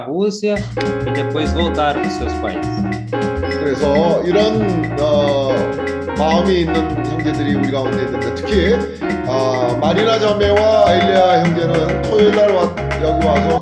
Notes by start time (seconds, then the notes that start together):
0.56 A#1, high conga, claves, maracas
0.71 high conga, maracas
0.77 C4 C#4 G#4
0.85 high conga, maracas
1.00 A#2, high conga, maracas
1.06 C4 C#4 G#4
1.15 high conga, claves, maracas
1.30 high conga, maracas
1.36 C4 C#4 F4
1.44 D#2, high conga, maracas
1.59 high conga, claves, maracas
1.66 C4 C#4 G#4
1.74 maracas
1.89 high conga, maracas
1.95 D#4 F4 F#4
2.04 high conga, claves, maracas
2.18 D#2, high conga, maracas
2.25 D#4 F4 F#4
2.33 high conga, maracas
2.48 high conga, claves, maracas
2.54 D#4 F4 F#4
2.62 A#1, high conga, maracas
2.77 high conga, maracas
2.83 D#4 F4 F#4
2.92 high conga, claves, maracas
3.07 high conga, maracas
3.13 C4 C#4 G#4
3.22 high conga, maracas
3.35 F2, high conga, maracas
3.43 C4 C#4 G#4
3.51 high conga, claves, maracas
3.66 high conga, maracas
3.72 C4 C#4 G#4
3.80 D#2, high conga, maracas
3.95 high conga, claves, maracas
4.02 C4 C#4 G#4
4.10 high conga, maracas
4.25 high conga, maracas
4.31 D#4 F4 F#4
4.39 high conga, claves, maracas
4.54 A#1, high conga, maracas
4.60 D#4 F4 F#4
4.68 high conga, maracas
4.83 high conga, claves, maracas
4.90 D#4 F4 F#4
4.98 A#1, high conga, maracas
5.13 high conga, maracas
5.20 D#4 F4 F#4
5.27 high conga, claves, maracas
5.42 high conga, maracas
5.49 C4 C#4 G#4
5.57 high conga, maracas
5.72 F2, high conga, maracas
5.78 C4 C#4 G#4
5.87 high conga, claves, maracas
6.02 high conga, maracas
6.07 C4 C#4 A#4
6.16 D#2, high conga, maracas
6.31 high conga, claves, maracas
6.36 C4 C#4 G#4
6.45 high conga, maracas
6.60 high conga, maracas
6.67 D#4 F4 F#4
6.75 high conga, claves, maracas
6.89 A#1, high conga, maracas
6.96 D#4 F4 F#4
7.04 high conga, maracas
7.19 high conga, claves, maracas
7.25 D#4 F4 F#4
7.34 A#1, high conga, maracas
7.48 high conga, maracas
7.54 D#4 F4 F#4
7.63 high conga, claves, maracas
7.78 high conga, maracas
7.85 C4 C#4 G#4
7.92 high conga, maracas
8.06 F2, high conga, maracas
8.13 C4 C#4 G#4
8.21 high conga, claves, maracas
8.36 high conga, maracas
8.43 C4 C#4 G#4
8.51 D#2, high conga, maracas
8.65 high conga, claves, maracas
8.71 C4 C#4 G#4
8.80 high conga, maracas
8.95 high conga, maracas
9.01 F#3 D#4 F4
9.10 high conga, claves, maracas
9.23 A#1, high conga, maracas
9.31 F#3 D#4 G#4
9.39 high conga, maracas
9.54 high conga, claves, maracas
9.60 F#3 D#4 F4
9.68 A#1, high conga, maracas
9.83 high conga, maracas
9.90 F#3 D#4 F4
9.98 C4 C#4 G#4, high bongo, high conga, high timbale, claves, maracas
10.13 high conga, high timbale, maracas
10.27 high bongo, high conga, maracas
10.41 F2 C4 C#4 G#4 D#5, high bongo, high conga, high timbale, maracas
10.56 high bongo, high conga, high timbale, claves, maracas
10.71 F5, high bongo, high conga, maracas
10.86 G#2, high bongo, low bongo, high conga, high timbale, maracas
10.92 C4 C#4 G#4
11.01 high bongo, high conga, high timbale, claves, maracas
11.07 C4 C#4 G#4
11.16 F#5, high bongo, high conga, maracas
11.30 D#5, high conga, high timbale, maracas
11.45 high bongo, high conga, high timbale, claves, maracas
11.52 A#3 B3 F#4
11.59 C#2 C#5, high bongo, maracas
11.66 A#3 B3 F#4
11.74 B3 D#4 F4, high bongo, high conga, high timbale, maracas
11.88 B3 D#4 F4, high bongo, high conga, high timbale, claves, maracas
12.03 F#2, high bongo, low bongo, high conga, low timbale, maracas
12.18 high bongo, high conga, high timbale, maracas
12.25 B3 D#4 F4
12.32 A#3 F4 G#4, high bongo, high conga, high timbale, claves, maracas
12.48 high conga, high timbale, maracas
12.62 high bongo, high conga, maracas
12.76 C#2 A#3 F4 G#4 D#5, high bongo, high conga, high timbale, maracas
12.91 high bongo, high conga, high timbale, claves, maracas
13.01 E5
13.06 F5, high bongo, high conga, maracas
13.20 E2, high bongo, low bongo, high conga, high timbale, maracas
13.27 A#3 F4 G#4
13.35 high bongo, high conga, high timbale, claves, maracas
13.42 A#3 F4 G#4
13.50 F#5, high bongo, high conga, maracas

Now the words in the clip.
Rússia e depois voltaram para os seus países. 그래서 이런 어, 마음이 있는 형제들이 우리 가운데 있는데 특히 어, 마리나 자매와 엘리야 형제는 토요일 날 와- 여기 와서